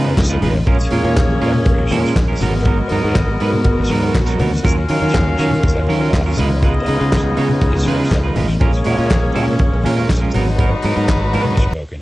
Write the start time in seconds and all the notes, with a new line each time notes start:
Already playing: C#3 G#3 B3 D#4 F4 B4
0.05 G#3 D#4 F4 B4
0.17 C#2, muted clean electric guitar stroke, kick, snare, clap, closed hi-hat
0.20 clap
0.30 G#3 D#4 F4 B4
0.41 A1 G#3 D#4 F4 B4, open hi-hat, muted conga, low conga
0.54 muted clean electric guitar stroke, high conga
0.66 A#1 G#3 A#3 C#4 F4 G#4 A#4 C#5, kick, closed hi-hat, muted conga
0.78 muted clean electric guitar stroke
0.91 A#2 G#3 C#4 F4 A#4, open hi-hat, muted conga
1.03 A#2 G#3 C#4 F4 A#4
1.16 A#1, muted clean electric guitar stroke, kick, snare, clap, closed hi-hat, muted conga, high conga
1.28 muted clean electric guitar stroke
1.40 A#2 G#3 C#4 F4 A#4, open hi-hat
1.53 muted clean electric guitar stroke, low conga
1.66 A#1, muted clean electric guitar stroke, kick, closed hi-hat, muted conga
1.78 A#1, muted clean electric guitar stroke
1.90 A#2 G#3 C#4 F4 A#4, open hi-hat, muted conga, high conga
2.03 G#3 C#4 F4 A#4
2.15 A#1, muted clean electric guitar stroke, kick, snare, clap, closed hi-hat
2.28 G#3 C#4 F4 A#4
2.39 G#1 F#3 B3 D#4 F#4 A#4 D#5, open hi-hat, muted conga, low conga
2.54 muted clean electric guitar stroke, high conga
2.65 F#3 B3 D#4 A#4, kick, closed hi-hat
2.79 muted clean electric guitar stroke
2.89 G#2 F#3 B3 D#4 A#4, open hi-hat
3.03 G#2 F#3 B3 D#4 A#4
3.15 G#1, muted clean electric guitar stroke, kick, snare, clap, muted conga, high conga
3.28 muted clean electric guitar stroke
3.40 G#2 F#3 B3 D#4 B4, open hi-hat
3.52 muted clean electric guitar stroke, low conga
3.64 G#1, muted clean electric guitar stroke, kick, closed hi-hat
3.77 G#1, muted clean electric guitar stroke
3.89 G#2 F#3 B3 D#4 A#4, open hi-hat, high conga
4.02 F#3 B3 D#4 A#4
4.15 A#1, muted clean electric guitar stroke, kick, snare, clap, closed hi-hat, muted conga
4.26 F#3 B3 D#4 A#4
4.39 D2 F#3 B3 D#4 A#4, open hi-hat, muted conga, low conga
4.52 muted clean electric guitar stroke, high conga
4.64 D#2 D#3 F#3 C#4 F4 A#4 F5, kick, closed hi-hat, muted conga
4.77 muted clean electric guitar stroke
4.89 D#3 F#3 C#4 F4 A#4, open hi-hat
5.01 D#3 F#3 C#4 F4 A#4
5.14 D#2, kick, snare, clap, closed hi-hat, muted conga, high conga
5.27 muted clean electric guitar stroke
5.39 D#3 F#3 C#4 F4 A#4, open hi-hat
5.51 muted clean electric guitar stroke, low conga
5.63 D#2, muted clean electric guitar stroke, kick, closed hi-hat, muted conga
5.76 D#2, muted clean electric guitar stroke
5.87 D#3 F#3 C#4 F4 A#4, open hi-hat, muted conga, high conga
6.01 F#3 C#4 F4 A#4
6.13 D#2, muted clean electric guitar stroke, kick, snare, clap, closed hi-hat, muted conga
6.26 F#3 C#4 F4 A#4
6.37 C#2 C#3 G#3 B3 D#4 F4 G#4 B4 D#5, open hi-hat, muted conga, low conga
6.50 muted clean electric guitar stroke, high conga
6.62 G#3 D#4 F4 B4, kick, closed hi-hat
6.75 muted clean electric guitar stroke
6.86 C#3 G#3 D#4 F4 B4, open hi-hat, muted conga
6.99 C#3 G#3 D#4 F4 B4
7.12 C#2, muted clean electric guitar stroke, kick, snare, clap, high conga
7.24 muted clean electric guitar stroke
7.37 C#3 G#3 D#4 F4 C#5, open hi-hat, muted conga
7.49 muted clean electric guitar stroke, low conga
7.61 C#2, muted clean electric guitar stroke, kick, closed hi-hat
7.74 C#2, muted clean electric guitar stroke, snare
7.86 C#3 G#3 D#4 F4 B4, open hi-hat, muted conga, high conga
7.98 G#3 D#4 F4 B4
8.11 C#2, kick, snare, clap, muted conga
8.23 G#3 D#4 F4 B4
8.36 A1 G#3 D#4 F4 B4, open hi-hat, muted conga, low conga
8.48 muted clean electric guitar stroke, high conga
8.60 A#1 G#3 A#3 C#4 F4 G#4 A#4 C#5, kick, closed hi-hat
8.73 muted clean electric guitar stroke
8.84 A#2 G#3 C#4 F4 A#4, open hi-hat, muted conga
8.97 A#2 G#3 C#4 F4 A#4
9.10 A#1, muted clean electric guitar stroke, kick, snare, clap, closed hi-hat, muted conga, high conga
9.23 muted clean electric guitar stroke
9.34 A#2 G#3 C#4 F4 A#4, open hi-hat, muted conga
9.47 muted clean electric guitar stroke, low conga
9.59 A#1, muted clean electric guitar stroke, kick, closed hi-hat, muted conga
9.72 A#1, muted clean electric guitar stroke
9.84 A#2 G#3 C#4 F4 A#4, open hi-hat, muted conga, high conga
9.97 G#3 C#4 F4 A#4
10.09 A#1, muted clean electric guitar stroke, kick, snare, clap, closed hi-hat
10.21 G#3 C#4 F4 A#4
10.34 G#1 F#3 B3 D#4 F#4 A#4 B4 A#5, open hi-hat, muted conga, low conga
10.47 muted clean electric guitar stroke, high conga
10.59 F#3 B3 D#4 A#4, kick, closed hi-hat
10.71 muted clean electric guitar stroke
10.82 G#2 F#3 B3 D#4 A#4, open hi-hat, muted conga
10.96 G#2 F#3 B3 D#4 A#4
11.08 G#1, kick, snare, clap, closed hi-hat, muted conga, high conga
11.21 muted clean electric guitar stroke
11.33 G#2 F#3 B3 D#4 B4, open hi-hat, muted conga
11.45 muted clean electric guitar stroke, low conga
11.57 G#1, muted clean electric guitar stroke, kick, closed hi-hat, muted conga